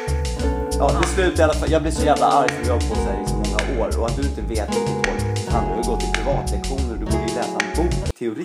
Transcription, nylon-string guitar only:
0, 0, Header, 1, 2, 480
1, 0, Start_track
1, 0, Tempo, 638298
1, 299, Time_signature, 4, 2, 24, 8
1, 6096, End_track
2, 0, Start_track
2, 0, Title_t, "Nylon-string guitar"
2, 0, Program_c, 0, 24
2, 0, Note_on_c, 0, 59, 77
2, 0, Note_on_c, 0, 60, 83
2, 0, Note_on_c, 0, 69, 102
2, 267, Note_off_c, 0, 59, 0
2, 273, Note_on_c, 0, 50, 87
2, 276, Note_off_c, 0, 60, 0
2, 285, Note_off_c, 0, 69, 0
2, 291, Note_on_c, 0, 59, 71
2, 309, Note_on_c, 0, 61, 76
2, 327, Note_on_c, 0, 69, 91
2, 1460, Note_off_c, 0, 50, 0
2, 1469, Note_off_c, 0, 59, 0
2, 1470, Note_on_c, 0, 50, 96
2, 1478, Note_off_c, 0, 61, 0
2, 1487, Note_off_c, 0, 69, 0
2, 1487, Note_on_c, 0, 59, 81
2, 1504, Note_on_c, 0, 61, 88
2, 1522, Note_on_c, 0, 69, 99
2, 2178, Note_off_c, 0, 50, 0
2, 2187, Note_off_c, 0, 59, 0
2, 2187, Note_on_c, 0, 56, 76
2, 2195, Note_off_c, 0, 61, 0
2, 2204, Note_off_c, 0, 69, 0
2, 2204, Note_on_c, 0, 59, 68
2, 2221, Note_on_c, 0, 66, 67
2, 2239, Note_on_c, 0, 70, 85
2, 3377, Note_off_c, 0, 56, 0
2, 3385, Note_off_c, 0, 59, 0
2, 3394, Note_off_c, 0, 66, 0
2, 3403, Note_off_c, 0, 70, 0
2, 3520, Note_on_c, 0, 56, 88
2, 3538, Note_on_c, 0, 59, 76
2, 3554, Note_on_c, 0, 66, 85
2, 3574, Note_on_c, 0, 70, 94
2, 4097, Note_off_c, 0, 56, 0
2, 4106, Note_off_c, 0, 59, 0
2, 4114, Note_off_c, 0, 66, 0
2, 4114, Note_on_c, 0, 54, 87
2, 4124, Note_off_c, 0, 70, 0
2, 4130, Note_on_c, 0, 57, 80
2, 4147, Note_on_c, 0, 64, 73
2, 4166, Note_on_c, 0, 68, 86
2, 5300, Note_off_c, 0, 54, 0
2, 5308, Note_off_c, 0, 57, 0
2, 5311, Note_on_c, 0, 54, 95
2, 5317, Note_off_c, 0, 64, 0
2, 5326, Note_off_c, 0, 68, 0
2, 5328, Note_on_c, 0, 57, 82
2, 5348, Note_on_c, 0, 64, 84
2, 5365, Note_on_c, 0, 68, 104
2, 6019, Note_off_c, 0, 54, 0
2, 6027, Note_off_c, 0, 57, 0
2, 6030, Note_on_c, 0, 55, 72
2, 6037, Note_off_c, 0, 64, 0
2, 6046, Note_off_c, 0, 68, 0
2, 6048, Note_on_c, 0, 59, 63
2, 6063, Note_off_c, 0, 55, 0
2, 6066, Note_on_c, 0, 60, 65
2, 6096, Note_off_c, 0, 59, 0
2, 6096, Note_off_c, 0, 60, 0
2, 6096, End_track
0, 0, End_of_file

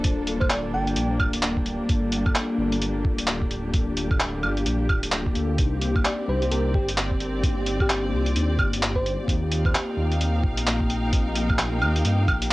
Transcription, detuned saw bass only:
0, 0, Header, 1, 2, 480
1, 0, Start_track
1, 0, Key_signature, -2, "minor"
1, 0, Tempo, 461538
1, 55, Time_signature, 4, 2, 24, 8
1, 13025, End_track
2, 0, Start_track
2, 0, Title_t, "Detuned saw bass"
2, 0, Program_c, 0, 39
2, 0, Note_on_c, 0, 26, 83
2, 768, Note_on_c, 0, 31, 93
2, 783, Note_off_c, 0, 26, 0
2, 996, Note_off_c, 0, 31, 0
2, 1005, Note_on_c, 0, 34, 97
2, 1235, Note_off_c, 0, 34, 0
2, 1247, Note_on_c, 0, 26, 99
2, 1857, Note_off_c, 0, 26, 0
2, 1971, Note_on_c, 0, 31, 93
2, 2441, Note_off_c, 0, 31, 0
2, 2685, Note_on_c, 0, 31, 92
2, 2915, Note_off_c, 0, 31, 0
2, 2929, Note_on_c, 0, 31, 86
2, 3157, Note_off_c, 0, 31, 0
2, 3170, Note_on_c, 0, 26, 84
2, 4611, Note_on_c, 0, 31, 92
2, 4627, Note_off_c, 0, 26, 0
2, 4838, Note_off_c, 0, 31, 0
2, 4852, Note_on_c, 0, 34, 99
2, 5078, Note_off_c, 0, 34, 0
2, 5091, Note_on_c, 0, 26, 100
2, 5564, Note_off_c, 0, 26, 0
2, 5571, Note_on_c, 0, 38, 86
2, 5797, Note_off_c, 0, 38, 0
2, 5814, Note_on_c, 0, 36, 97
2, 6282, Note_off_c, 0, 36, 0
2, 6535, Note_on_c, 0, 36, 92
2, 6759, Note_off_c, 0, 36, 0
2, 6777, Note_on_c, 0, 36, 89
2, 7001, Note_off_c, 0, 36, 0
2, 7013, Note_on_c, 0, 31, 87
2, 8456, Note_on_c, 0, 36, 92
2, 8471, Note_off_c, 0, 31, 0
2, 8680, Note_off_c, 0, 36, 0
2, 8695, Note_on_c, 0, 39, 97
2, 8919, Note_off_c, 0, 39, 0
2, 8931, Note_on_c, 0, 31, 101
2, 9539, Note_off_c, 0, 31, 0
2, 9653, Note_on_c, 0, 39, 94
2, 10122, Note_off_c, 0, 39, 0
2, 10370, Note_on_c, 0, 39, 94
2, 10597, Note_off_c, 0, 39, 0
2, 10607, Note_on_c, 0, 39, 89
2, 10836, Note_off_c, 0, 39, 0
2, 10854, Note_on_c, 0, 34, 88
2, 12292, Note_on_c, 0, 39, 95
2, 12307, Note_off_c, 0, 34, 0
2, 12518, Note_off_c, 0, 39, 0
2, 12535, Note_on_c, 0, 43, 98
2, 12759, Note_off_c, 0, 43, 0
2, 12774, Note_on_c, 0, 34, 99
2, 13025, Note_off_c, 0, 34, 0
2, 13025, End_track
0, 0, End_of_file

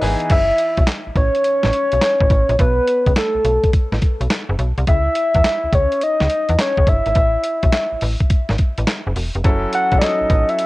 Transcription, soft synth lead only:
0, 0, Header, 1, 2, 480
1, 0, Start_track
1, 0, Tempo, 571429
1, 255, Time_signature, 4, 2, 24, 8
1, 8949, End_track
2, 0, Start_track
2, 0, Title_t, "Soft synth lead"
2, 0, Program_c, 0, 80
2, 267, Note_on_c, 0, 76, 118
2, 708, Note_off_c, 0, 76, 0
2, 982, Note_on_c, 0, 73, 123
2, 2145, Note_off_c, 0, 73, 0
2, 2187, Note_on_c, 0, 71, 106
2, 2628, Note_off_c, 0, 71, 0
2, 2673, Note_on_c, 0, 69, 85
2, 3111, Note_off_c, 0, 69, 0
2, 4104, Note_on_c, 0, 76, 119
2, 4825, Note_on_c, 0, 73, 98
2, 4838, Note_off_c, 0, 76, 0
2, 5068, Note_on_c, 0, 75, 105
2, 5080, Note_off_c, 0, 73, 0
2, 5541, Note_off_c, 0, 75, 0
2, 5551, Note_on_c, 0, 73, 93
2, 5786, Note_on_c, 0, 76, 103
2, 5798, Note_off_c, 0, 73, 0
2, 6740, Note_off_c, 0, 76, 0
2, 8186, Note_on_c, 0, 78, 107
2, 8388, Note_on_c, 0, 74, 75
2, 8400, Note_off_c, 0, 78, 0
2, 8423, Note_on_c, 0, 75, 96
2, 8435, Note_off_c, 0, 74, 0
2, 8813, Note_on_c, 0, 76, 95
2, 8826, Note_off_c, 0, 75, 0
2, 8949, Note_off_c, 0, 76, 0
2, 8949, End_track
0, 0, End_of_file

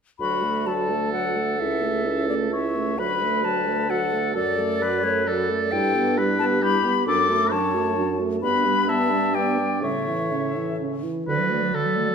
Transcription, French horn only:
0, 0, Header, 1, 2, 480
1, 0, Start_track
1, 0, Key_signature, 2, "major"
1, 0, Tempo, 463320
1, 209, Time_signature, 3, 2, 24, 8
1, 3567, Tempo, 454545
1, 9807, Tempo, 475436
1, 12630, End_track
2, 0, Start_track
2, 0, Title_t, "French horn"
2, 0, Program_c, 0, 60
2, 210, Note_on_c, 0, 54, 30
2, 450, Note_on_c, 0, 57, 33
2, 466, Note_off_c, 0, 54, 0
2, 691, Note_on_c, 0, 54, 29
2, 707, Note_off_c, 0, 57, 0
2, 932, Note_on_c, 0, 57, 30
2, 948, Note_off_c, 0, 54, 0
2, 1164, Note_off_c, 0, 57, 0
2, 1170, Note_on_c, 0, 54, 36
2, 1412, Note_on_c, 0, 57, 31
2, 1428, Note_off_c, 0, 54, 0
2, 1649, Note_off_c, 0, 57, 0
2, 1655, Note_on_c, 0, 61, 31
2, 1889, Note_on_c, 0, 57, 32
2, 1904, Note_off_c, 0, 61, 0
2, 2130, Note_on_c, 0, 61, 32
2, 2145, Note_off_c, 0, 57, 0
2, 2379, Note_on_c, 0, 57, 33
2, 2394, Note_off_c, 0, 61, 0
2, 2609, Note_off_c, 0, 57, 0
2, 2615, Note_on_c, 0, 61, 33
2, 2855, Note_on_c, 0, 57, 31
2, 2871, Note_off_c, 0, 61, 0
2, 3093, Note_off_c, 0, 57, 0
2, 3097, Note_on_c, 0, 54, 34
2, 3337, Note_on_c, 0, 57, 36
2, 3353, Note_off_c, 0, 54, 0
2, 3573, Note_on_c, 0, 54, 35
2, 3588, Note_off_c, 0, 57, 0
2, 3816, Note_on_c, 0, 57, 37
2, 3831, Note_off_c, 0, 54, 0
2, 4042, Note_off_c, 0, 57, 0
2, 4049, Note_on_c, 0, 54, 37
2, 4296, Note_on_c, 0, 57, 33
2, 4312, Note_off_c, 0, 54, 0
2, 4528, Note_off_c, 0, 57, 0
2, 4534, Note_on_c, 0, 54, 41
2, 4779, Note_on_c, 0, 57, 40
2, 4795, Note_off_c, 0, 54, 0
2, 5022, Note_on_c, 0, 54, 40
2, 5037, Note_off_c, 0, 57, 0
2, 5264, Note_on_c, 0, 57, 40
2, 5279, Note_off_c, 0, 54, 0
2, 5491, Note_off_c, 0, 57, 0
2, 5497, Note_on_c, 0, 54, 41
2, 5744, Note_on_c, 0, 57, 42
2, 5760, Note_off_c, 0, 54, 0
2, 5975, Note_off_c, 0, 57, 0
2, 5981, Note_on_c, 0, 55, 43
2, 6220, Note_on_c, 0, 59, 42
2, 6236, Note_off_c, 0, 55, 0
2, 6459, Note_on_c, 0, 55, 43
2, 6475, Note_off_c, 0, 59, 0
2, 6700, Note_on_c, 0, 59, 39
2, 6716, Note_off_c, 0, 55, 0
2, 6922, Note_off_c, 0, 59, 0
2, 6928, Note_on_c, 0, 55, 49
2, 7162, Note_on_c, 0, 59, 41
2, 7178, Note_off_c, 0, 55, 0
2, 7394, Note_off_c, 0, 59, 0
2, 7400, Note_on_c, 0, 54, 44
2, 7636, Note_on_c, 0, 57, 45
2, 7652, Note_off_c, 0, 54, 0
2, 7875, Note_on_c, 0, 54, 41
2, 7891, Note_off_c, 0, 57, 0
2, 8116, Note_on_c, 0, 57, 42
2, 8132, Note_off_c, 0, 54, 0
2, 8350, Note_off_c, 0, 57, 0
2, 8357, Note_on_c, 0, 54, 45
2, 8585, Note_on_c, 0, 57, 41
2, 8600, Note_off_c, 0, 54, 0
2, 8819, Note_off_c, 0, 57, 0
2, 8825, Note_on_c, 0, 59, 40
2, 9068, Note_on_c, 0, 55, 42
2, 9084, Note_off_c, 0, 59, 0
2, 9311, Note_on_c, 0, 59, 41
2, 9327, Note_off_c, 0, 55, 0
2, 9550, Note_on_c, 0, 55, 37
2, 9566, Note_off_c, 0, 59, 0
2, 9797, Note_off_c, 0, 55, 0
2, 9803, Note_on_c, 0, 59, 38
2, 10042, Note_on_c, 0, 55, 32
2, 10058, Note_off_c, 0, 59, 0
2, 10276, Note_off_c, 0, 55, 0
2, 10282, Note_on_c, 0, 49, 32
2, 10533, Note_on_c, 0, 52, 35
2, 10548, Note_off_c, 0, 49, 0
2, 10782, Note_on_c, 0, 49, 33
2, 10797, Note_off_c, 0, 52, 0
2, 11030, Note_on_c, 0, 52, 31
2, 11046, Note_off_c, 0, 49, 0
2, 11257, Note_off_c, 0, 52, 0
2, 11263, Note_on_c, 0, 49, 30
2, 11502, Note_on_c, 0, 52, 28
2, 11518, Note_off_c, 0, 49, 0
2, 11741, Note_off_c, 0, 52, 0
2, 11747, Note_on_c, 0, 54, 40
2, 12630, Note_off_c, 0, 54, 0
2, 12630, End_track
0, 0, End_of_file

